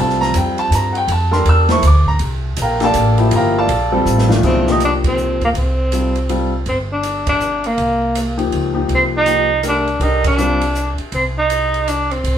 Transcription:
Already playing: C2 G3 C4 F4 A4
0.00 A5
0.09 snare
0.21 A#5, snare
0.34 F2 G5, hi-hat pedal, ride
0.58 A5, ride
0.71 G2, hi-hat pedal, ride
0.75 A#5
0.93 F#5, ride
0.97 G5
1.08 F2, ride
1.12 A5
1.31 D4 G4 A4 A#4 C6, snare
1.45 E2 E6, ride
1.69 A#3 E4 A4 C5 C#6, snare, ride
1.82 D2, hi-hat pedal, ride
1.87 D6
2.06 A#5, kick
2.19 C2, ride
2.56 A#1, hi-hat pedal, ride
2.62 A#4 F5 G5 A#5
2.80 A#3 D4 G4 A4 A5, snare, ride
2.84 A4 D5 F5
2.94 A1, hi-hat pedal, ride
3.18 F3 A#3 E4 G4, ride
3.31 G1, ride
3.36 A#4 F5 G5 A#5
3.58 A4 D5 F5 A5
3.67 A#1, ride
3.92 G3 C4 F4 A4
4.05 A1, hi-hat pedal
4.18 snare
4.28 A#2 D#3 A3 D4 F4, snare
4.43 C2 F#3 B3 C4 E4 G#4, kick, crash
4.67 F3 A#3 D#4 G4, snare
4.71 D#4
4.80 hi-hat pedal, ride
4.85 D4
5.04 C4, kick, ride
5.17 hi-hat pedal
5.41 A#3, kick, ride
5.54 C2 C4, ride
5.92 G3 C4 F4 A4, hi-hat pedal, ride
6.15 ride
6.29 G3 C4 F4 A4, ride
6.66 G1 C4, ride
6.93 D4
7.03 hi-hat pedal, ride
7.27 D4, kick, ride
7.40 hi-hat pedal
7.64 A#3, ride
7.78 C2, ride
8.15 hi-hat pedal, ride
8.37 F3 A#3 D#4 G4, ride
8.52 C#2, ride
8.74 F3 A#3 D#4 G4
8.88 C2, ride
8.95 C4
9.17 D#4
9.25 F3 A#3 D#4 G4, hi-hat pedal, ride
9.63 A3 D4 G4 A#4, hi-hat pedal, ride
9.68 D4
9.88 ride
10.00 C2 D4 D#4 G4 A4 A#4, ride
10.24 D4, kick, ride
10.38 G3 C4 F4 A4, hi-hat pedal
10.61 ride
10.75 hi-hat pedal
10.98 muted upright bass stroke, ride
11.12 C2 C4, ride
11.38 D#4
11.50 hi-hat pedal, ride
11.74 ride
11.88 D4, hi-hat pedal, ride
12.11 C4, ride
12.24 C2, ride

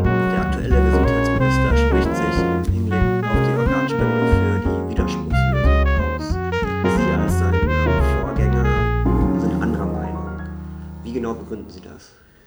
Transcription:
Already playing: G#3 C#4 F#4 A#4
0.04 A#2 F#3 F#4
0.26 muted upright bass stroke
0.37 D#2
0.48 C#2
0.60 A#1
0.70 C#2 F#3 F#4
0.92 G#3 C#4 F#4 A#4
1.03 A#1 C#4 C#5
1.36 C2 C4 C5
1.69 C#2 A#3 A#4
1.90 F#3 G#3 C#4 F#4 A#4
2.02 D#2 F3 F4
2.35 F2 G#3 C#4 F#4 A#4
2.67 F#2
2.91 F#3 F#4
3.01 A#2
3.22 G#3 G#4
3.34 C3 G#3 C#4 F#4 A#4
3.56 A#3 A#4
3.66 C#3 C4 C5
3.90 A#3 A#4
3.99 A#2 A3 D4 G4 B4
4.20 G#3 C#4 F#4 A#4
4.32 F#2
4.65 F2 G#3 C#4 F#4 G#4
4.97 D#2 F#3 C4 F4 G#4
5.30 C2 F5
5.53 D5
5.63 C#2 G#3 C#4 F#4 C#5 D#5
5.86 C#5
5.96 D#2 C5
6.19 D#4
6.29 F2 F#4
6.52 A#4
6.62 F#2 G#4
6.84 F#3 C4 F4 G#4 A#4
6.95 D#2 C5
7.18 D#4
7.28 F2 F#4
7.52 A#4
7.62 D#2
7.67 C5
7.86 C3 F4 A#4 C#5
7.97 C#2 G#4
8.22 C#4, muted upright bass stroke
8.36 C2 F#4
8.64 G#4
8.76 A#1
9.05 C#3 F#3 C4 F4 G#4
9.10 D#2
9.16 D#3
9.21 D#2 F#3
9.28 C#4
9.34 F3
9.69 G#4
9.77 C5
9.85 D#5
9.94 F#5
10.04 A#5
10.15 C#6
10.27 F6
10.39 G#6

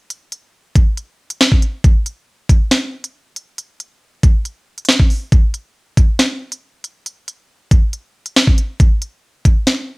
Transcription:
0.10 closed hi-hat
0.32 closed hi-hat
0.75 kick, closed hi-hat
0.97 closed hi-hat
1.30 closed hi-hat
1.41 snare
1.52 kick
1.62 closed hi-hat
1.84 kick, closed hi-hat
2.06 closed hi-hat
2.49 kick, closed hi-hat
2.71 snare, closed hi-hat
3.04 closed hi-hat
3.36 closed hi-hat
3.58 closed hi-hat
3.80 closed hi-hat
4.23 kick, closed hi-hat
4.45 closed hi-hat
4.78 closed hi-hat
4.85 snare, closed hi-hat
4.92 closed hi-hat
5.00 kick
5.10 open hi-hat
5.32 kick, closed hi-hat
5.54 closed hi-hat
5.97 kick, closed hi-hat
6.19 snare, closed hi-hat
6.52 closed hi-hat
6.84 closed hi-hat
7.06 closed hi-hat
7.28 closed hi-hat
7.71 kick, closed hi-hat
7.93 closed hi-hat
8.26 closed hi-hat
8.36 snare
8.47 kick
8.58 closed hi-hat
8.80 kick, closed hi-hat
9.02 closed hi-hat
9.45 kick, closed hi-hat
9.67 snare, closed hi-hat

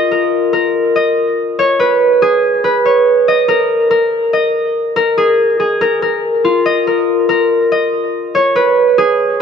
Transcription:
Already playing: F4 G#4 A#4 D#5
0.11 A#4
0.53 A#4
0.96 D#5
1.59 C#5
1.80 B4
2.22 G#4
2.64 B4
2.85 C#5
3.28 D#5
3.48 A#4
3.91 A#4
4.33 D#5
4.96 A#4
5.18 G#4
5.60 G#4
5.81 A#4
6.02 A#4
6.44 F4
6.66 D#5
6.87 A#4
7.29 A#4
7.72 D#5
8.35 C#5
8.56 B4
8.98 G#4

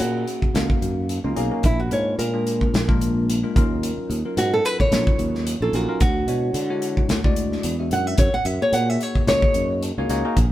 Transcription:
Already playing: F#3 A#3 C#4 D#4 G#4
0.00 A#2 F#4, closed hi-hat
0.28 closed hi-hat
0.42 muted fretless electric bass stroke, kick
0.54 C#2 F#3 A#3 C#4 D#4 F5, snare, closed hi-hat
0.70 muted fretless electric bass stroke, kick
0.82 F#2, closed hi-hat
1.09 closed hi-hat
1.24 C#2 F#3 A#3 C#4 D#4 F4
1.36 B1 F#3 A#3 C#4 D#4 G#4, closed hi-hat
1.51 F#3 A#3 C#4 D#4 A#4
1.63 A#1 E4, kick, closed hi-hat
1.80 F#4
1.91 G#2 G#3 A#3 D4 F4 A#4 C#5, closed hi-hat
2.19 A#2 A#4, closed hi-hat
2.33 G#3 A#3 D4 F4 G#4
2.47 closed hi-hat
2.61 kick
2.74 A#1, snare, closed hi-hat
2.88 G#3 A#3 D4 F4 A#4, kick
3.01 closed hi-hat
3.30 closed hi-hat
3.43 G#3 A#3 D4 F4 A#4
3.56 D#2 F#3 C#4 D#4 F4 A#4, kick, closed hi-hat
3.83 closed hi-hat
3.98 muted fretless electric bass stroke
4.10 D#2, closed hi-hat
4.25 F#3 C#4 D#4 F4 A#4
4.37 G#2 F#4, closed hi-hat
4.54 A4
4.65 B4, closed hi-hat
4.80 C#5, muted fretless electric bass stroke, kick
4.92 A#1 F#3 C#4 D#4 F4 C#5, snare, closed hi-hat
5.07 kick
5.19 D#2, closed hi-hat
5.35 snare
5.47 closed hi-hat
5.61 A#1 F#3 C#4 D#4 F4 A4 C#5
5.73 A#1 F#3 C#4 D#4 F4 F#4 A#4, closed hi-hat
5.88 F#3 C#4 D#4 F4 A#4
6.00 D2 F#4, kick, closed hi-hat
6.27 B2 G#3 D4 E4 F#4 C#5, closed hi-hat
6.54 D3, closed hi-hat
6.70 G#3 D4 E4 F#4 C#5
6.82 closed hi-hat
6.97 kick
7.09 D2, snare, closed hi-hat
7.24 G#3 D4 E4 F#4 D5, kick
7.36 closed hi-hat
7.52 snare
7.63 E2, closed hi-hat
7.79 G#3 D4 E4 F#4 E5
7.91 F#2 F#5, closed hi-hat
8.07 E5
8.18 F#2 C#5, kick, closed hi-hat
8.33 F#5, muted fretless electric bass stroke
8.45 F#2 E5, closed hi-hat
8.61 A#3 D#4 F#4 G#4 C#5
8.72 A#2 F#5, closed hi-hat
8.90 E5
9.01 C#5, closed hi-hat
9.15 muted fretless electric bass stroke, kick
9.27 C#2 A#3 D#4 F#4 G#4 C#5 D#5, snare, closed hi-hat
9.42 muted fretless electric bass stroke, kick
9.54 F#2, closed hi-hat
9.83 closed hi-hat
9.98 C#2 A#3 D#4 F#4 G#4 C#5
10.09 C#2 A#3 D#4 F#4 G#4 C#5, closed hi-hat
10.25 A#3 D#4 F#4 G#4 A#4
10.37 A#1, kick, closed hi-hat

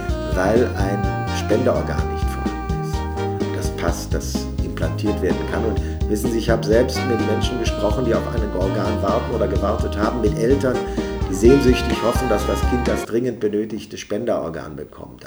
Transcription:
Already playing: F4
0.08 A#1 F3 A#3 D4 D#4 F4, kick, closed hi-hat
0.20 snare
0.32 F3 A#3 D4 G#4, kick, closed hi-hat
0.44 D2
0.55 F2 F3 A#3 D4 F4 G#4 A#4, snare, closed hi-hat
0.74 F#4
0.79 A#2 F3 A#3 D4 F4 G4, kick, closed hi-hat
1.03 A#2 F3 A#3 D4 F4 A#4 D5, kick, closed hi-hat
1.27 F2 F3 A#3 D4 F4 A#4, closed hi-hat
1.41 F4
1.50 G2 F3 A#3 D4 F4 A#4, snare, closed hi-hat
1.74 D2 F3 A#3 D4 F4 G4, closed hi-hat
1.98 D#2 G3 A#3 D#4 G4, kick, closed hi-hat
2.22 C2 G3 A#3 D#4 F4, kick, closed hi-hat
2.45 A#1 G3 A#3 D#4 G4 A#4, snare, closed hi-hat
2.69 D#3 G3 A#3 D#4 G4, kick, closed hi-hat
2.92 D#2 G3 A#3 D#4 G4 A#4, kick, closed hi-hat
3.16 G2 G3 A#3 D#4 G4 A#4, closed hi-hat
3.40 G2 G3 A#3 C4 D#4 G4 A#4, snare, closed hi-hat
3.64 G1 G3 A#3 D#4 G4, kick, closed hi-hat
3.88 G#1 G#3 C4 D#4 G#4, kick, closed hi-hat
4.00 snare
4.11 G#3 C4 D#4 G#4, kick, closed hi-hat
4.23 C2
4.35 G#3 C4 D#4 G#4, snare, closed hi-hat
4.58 G#1 G#3 C4 D#4 G#4, kick, closed hi-hat
4.81 G#2 G#3 C4 D#4 G#4 C5, kick, closed hi-hat
5.06 D#2 G#3 C4 D#4 G4 G#4 C5, closed hi-hat
5.29 C2 G3 G#3 C4 D#4 F4 G4 G#4 A#4, snare, closed hi-hat
5.53 D#2 G3 A#3 D#4 G4, open hi-hat
5.77 D#2, kick, closed hi-hat
5.89 snare
6.01 C2 G3 A#3 D#4 G4, kick, closed hi-hat
6.24 A#1 G3 A#3 D#4 G4 A#4, snare, closed hi-hat
6.48 D#3 G3 A#3 D#4 F4 G4 A#4, kick, closed hi-hat
6.71 D#2 G3 A#3 D#4 G4 A#4, kick, closed hi-hat
6.95 G2 G3 A#3 C4 D#4 G4 A#4, closed hi-hat
7.19 G2 G3 A#3 D#4 G4 A#4, snare, closed hi-hat
7.43 G#1 G3 A#3 D#4 F4 G4, kick, closed hi-hat
7.66 A#1 F3 A#3 D4 D#4 F4, kick, closed hi-hat
7.78 snare
7.90 F3 A#3 D4 G#4, kick, closed hi-hat
8.02 D2, snare
8.14 F3 A#3 D4 F4 A#4, snare, closed hi-hat
8.37 A#1 F3 A#3 D4 F4, kick, closed hi-hat
8.60 A#2 F3 A#3 D4 D#4 F4 A#4, kick, closed hi-hat
8.84 F2 F3 A#3 D4 F4 A#4, closed hi-hat
9.08 D2 F3 A#3 D4 F4 A#4, snare, closed hi-hat
9.31 D2 F3 A#3 D4 D#4 F4, closed hi-hat
9.55 D#2 G3 A#3 D#4 G4, kick, closed hi-hat
9.67 snare
9.79 D#2 G3 A#3 D#4 G4, kick, closed hi-hat
10.02 A#1 G3 A#3 D#4 G4 A#4, snare, closed hi-hat
10.26 D#3 G3 A#3 D#4 F4, kick, closed hi-hat
10.50 G2 G3 A#3 D#4 G4 A#4, kick, closed hi-hat
10.62 G1
10.74 G3 A#3 D#4 G4 A#4, closed hi-hat
10.86 A#1
10.97 G3 A#3 D#4 G4 A#4, snare, closed hi-hat
11.10 A#1
11.21 G#1 G3 A#3 D#4 G4, kick, closed hi-hat
11.45 A#1 F3 A#3 C#4 F4 A#4 A#5, kick, crash
11.56 snare
11.67 F3 A#3 C#4 G4, kick, closed hi-hat
11.72 F4
11.80 C#2, snare
11.90 F3 A#3 C#4 F4 G#4 A#4, finger snap, snare, closed hi-hat
11.95 G#4
12.04 muted fingered electric bass stroke, closed hi-hat
12.15 A#1 F3 A#3 C#4 F4 G4, kick, closed hi-hat
12.39 C2 F3 A#3 C#4 D#4 F4 G4 G#4, closed hi-hat
12.62 C#2 F3 A#3 C#4 F4 G4, kick, closed hi-hat
12.85 F3 A#3 C#4 F4 G4 A#4 C#5 C#6, finger snap, snare, closed hi-hat

